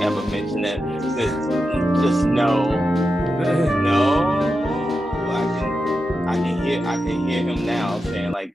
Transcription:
Already playing: tuba G#2, woodwind section D#4 C5, trumpet section C5
0.04 french horn section C4 D#4
0.28 tuba D#2, euphonium G#4, concert bass drum, snare
0.51 french horn section C4 D#4
0.76 tuba D#2, euphonium G4, woodwind section G4 C5, trumpet section A#4, concert bass drum
1.00 french horn section C4 G4, snare
1.25 tuba D#2, euphonium D#4, concert bass drum
1.48 french horn section C4 G4, trumpet section D#5, snare
1.72 tuba F2, euphonium D4, woodwind section A4, trumpet section D5, concert bass drum
1.97 french horn section C4 A4, snare
2.22 tuba C2, concert bass drum
2.45 french horn section C4 A4, trumpet section C5, snare
2.69 tuba F2, euphonium C4, trumpet section A4, woodwind section C5 D#5, concert bass drum
2.94 french horn section C4 D#4 A4, snare
3.18 tuba C2, euphonium F4, concert bass drum
3.42 french horn section C4 D#4 A4, trumpet section D#5, snare
3.67 tuba G2, euphonium D4, woodwind section A#4 D5, trumpet section D5, concert bass drum
3.90 french horn section A#3 D4 G4, snare
4.15 tuba D2, concert bass drum
4.39 french horn section A#3 D4 G4, trumpet section C5, snare
4.62 tuba D#2, woodwind section G4 D#5, euphonium G4, trumpet section A#4, concert bass drum
4.88 french horn section A#3 D#4 G4, snare
5.11 tuba A#1, trumpet section A#4, concert bass drum
5.36 french horn section A#3 D#4 G4, snare
5.59 tuba D#2, trumpet section C5, concert bass drum
5.84 french horn section G3 D#4 G4, snare
6.08 tuba F2, euphonium F4, woodwind section A4, concert bass drum
6.33 french horn section A3 D#4 F4, trumpet section A4, snare
6.57 tuba A#1, euphonium D4, trumpet section A#4, woodwind section A#4 D5, concert bass drum
6.81 french horn section A#3 D4 F4, snare
7.06 tuba F2, woodwind section F4, concert bass drum
7.30 french horn section A#3 D4 F4, snare
7.55 tuba A#1, concert bass drum, snare
7.79 french horn section A#3 D4 F4, woodwind section C5
8.03 tuba F2, woodwind section A#4, concert bass drum, snare
8.27 french horn section A#3 D4 F4

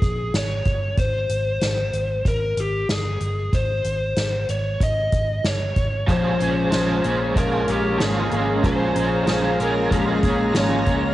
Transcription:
Already playing: electric slide guitar G#4
0.02 fingered electric bass A#1, kick, closed hi-hat
0.34 fingered electric bass G#1, electric slide guitar C#5, snare, closed hi-hat
0.65 fingered electric bass G1, kick, closed hi-hat
0.97 fingered electric bass G#1, electric slide guitar C5, kick, closed hi-hat
1.29 fingered electric bass G#1, closed hi-hat
1.61 fingered electric bass G#1, snare, closed hi-hat
1.93 fingered electric bass G#1, closed hi-hat
2.25 fingered electric bass G#1, electric slide guitar A#4, kick, closed hi-hat
2.57 fingered electric bass G#1, electric slide guitar G4, closed hi-hat
2.89 fingered electric bass G1, electric slide guitar G#4, snare, closed hi-hat
3.20 fingered electric bass G1, closed hi-hat
3.53 fingered electric bass G#1, electric slide guitar C5, kick, closed hi-hat
3.84 fingered electric bass G#1, closed hi-hat
4.16 fingered electric bass G#1, snare, closed hi-hat
4.49 fingered electric bass G#1, electric slide guitar C#5, closed hi-hat
4.80 fingered electric bass G#1, electric slide guitar D#5, kick, closed hi-hat
5.12 fingered electric bass G#1, kick, closed hi-hat
5.44 fingered electric bass G1, electric slide guitar C#5, snare, closed hi-hat
5.76 fingered electric bass G#1, kick, closed hi-hat
6.07 fingered electric bass A#1, overdriven electric guitar A#2 F3 G#3 C#4, ambient pad G#3 C#4 F5 A#5, electric slide guitar C5, kick, closed hi-hat
6.11 overdriven electric guitar G#4
6.38 fingered electric bass A#1, overdriven electric guitar C#4 G#4, closed hi-hat
6.44 overdriven electric guitar G#3
6.70 fingered electric bass A#1, overdriven electric guitar F3 G#3, snare, closed hi-hat
6.74 overdriven electric guitar C#4 G#4
7.02 fingered electric bass A#1, clean electric guitar A#3, overdriven electric guitar C#4 G#4, closed hi-hat
7.08 overdriven electric guitar G#3
7.35 fingered electric bass A#1, overdriven electric guitar A#2 F3 G#3 C#4, kick, closed hi-hat
7.39 overdriven electric guitar G#4, electric slide guitar A#4
7.68 fingered electric bass A#1, clean electric guitar A#3, overdriven electric guitar C#4, electric slide guitar G4, closed hi-hat
7.72 overdriven electric guitar G#3
7.98 fingered electric bass G#1, overdriven electric guitar F3 G#3, snare, closed hi-hat
8.02 overdriven electric guitar C#4 G#4, electric slide guitar G#4
8.30 fingered electric bass G#1, clean electric guitar A#3, overdriven electric guitar C#4 G#4, closed hi-hat
8.36 overdriven electric guitar G#3
8.62 fingered electric bass A#1, overdriven electric guitar A#2 F3 G#3 C#4, electric slide guitar C5, kick, closed hi-hat
8.66 overdriven electric guitar G#4
8.94 fingered electric bass A#1, overdriven electric guitar C#4 G#4, closed hi-hat
9.00 overdriven electric guitar G#3
9.26 fingered electric bass A#1, overdriven electric guitar F3 G#3, snare, closed hi-hat
9.30 overdriven electric guitar C#4 G#4
9.58 fingered electric bass A#1, clean electric guitar A#3, overdriven electric guitar C#4 G#4, electric slide guitar A#4, closed hi-hat
9.63 overdriven electric guitar G#3
9.90 fingered electric bass A#1, overdriven electric guitar A#2 F3 G#3 C#4, kick, closed hi-hat
9.94 electric slide guitar G#4, overdriven electric guitar G#4
9.99 electric slide guitar G4
10.08 electric slide guitar G#4
10.21 fingered electric bass A#1, clean electric guitar A#3, overdriven electric guitar C#4 G#4, kick, closed hi-hat
10.27 overdriven electric guitar G#3
10.53 fingered electric bass G#1, overdriven electric guitar F3 G#3, snare, closed hi-hat
10.57 overdriven electric guitar C#4 G#4, electric slide guitar C#5
10.85 fingered electric bass C#2, clean electric guitar A#3, overdriven electric guitar C#4 G#4, kick, closed hi-hat
10.91 overdriven electric guitar G#3

